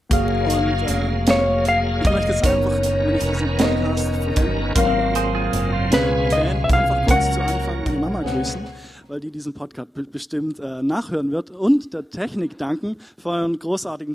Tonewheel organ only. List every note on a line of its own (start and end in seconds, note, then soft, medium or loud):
0.10 2.41 F#3 medium
0.10 2.40 A#3 soft
0.10 2.41 G#4 medium
0.10 2.40 F5 soft
2.42 4.73 D#3 soft
2.42 4.73 B3 soft
2.42 4.73 C#4 soft
2.42 4.73 A#4 medium
4.75 5.91 F#3 medium
4.75 5.91 A#3 soft
4.75 5.91 C4 soft
4.75 7.06 F4 medium
5.91 7.07 B3 soft
5.91 9.38 C#4 soft
5.91 7.07 G#4 medium
7.08 9.39 F#3 medium
7.08 8.24 A#3 medium
7.08 8.24 A#4 medium
8.23 9.39 B3 medium
8.23 9.40 G#4 medium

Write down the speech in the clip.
Und äh, ich möchte jetzt einfach, wenn ich diesen Podcast verwende oder ja, erwähne, einfach kurz zu Anfang meine Mama grüßen, weil die diesen Podcast bestimmt äh, nachhören wird und der Technik danken für euren großartigen